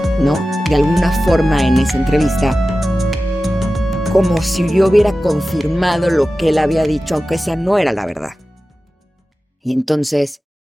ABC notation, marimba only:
X:1
M:4/4
L:1/16
Q:"Swing 16ths" 1/4=97
K:A
V:1 name="Marimba" clef=bass
F, z F,4 F, A, G, z F, A, F, C A, z | F, z F,4 F, A, G, z F, A, F, C A, z | F, z F,4 F, A, G, z F, A, F, C A, z | F, z F,4 F, A, G, z F, A, F, C A, z |]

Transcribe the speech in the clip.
¿no? De alguna forma en esa entrevista, como si yo hubiera confirmado lo que él había dicho, aunque esa no era la verdad. Y entonces,